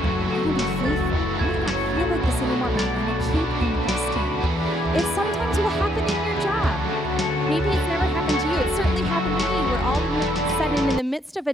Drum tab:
SD |----o-------o---|----o-------o---|----o-------o---|----o-------o---|
FT |o-----oo---o--o-|o--o---o---o--o-|o--o---o---o--o-|o--o---o---o--o-|
BD |o-------o-o-----|o-------o-o-----|o-------o-o-----|o-------o-o-----|

SD |----o---o-ooo-oo|
FT |o-----oo--------|
BD |o-------o-------|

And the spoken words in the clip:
I'm going to be faithful. I might not feel like this anymore, but I'm going to keep investing. It sometimes will happen in your job. Maybe it's never happened to you. It certainly happened to me, where all of a sudden, in the midst of a